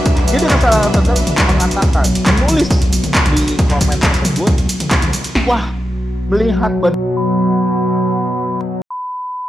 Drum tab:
RD |xxxxxxxxxxxxxxxx|xxxxxxxxxxxxxxxx|xxxxxxxxxxxxxxxx|----------------|
HH |xxoxxxoxxxoxxxox|xxoxxxoxxxoxxxox|xxoxxxoxxxoxxxox|----------------|
SH |x-xxxxxxxxxxxxxx|x-xxxxxxxxxxxxxx|x-xxxxxxxxxxxxxx|----------------|
CP |-x--x-------x---|----x-------x---|-x--x-------x---|----------------|
SD |----------------|----------------|----------------|o---------------|
T2 |----o-o----o-o--|----o-o----o-o--|----o-o----o-o--|----------------|
BD |o---o---o---o---|o---o---o---o---|o-o-o---o---o---|----------------|

RD |----------------|
HH |----------------|
SH |----------------|
CP |----------------|
SD |----------------|
T2 |----------------|
BD |----------------|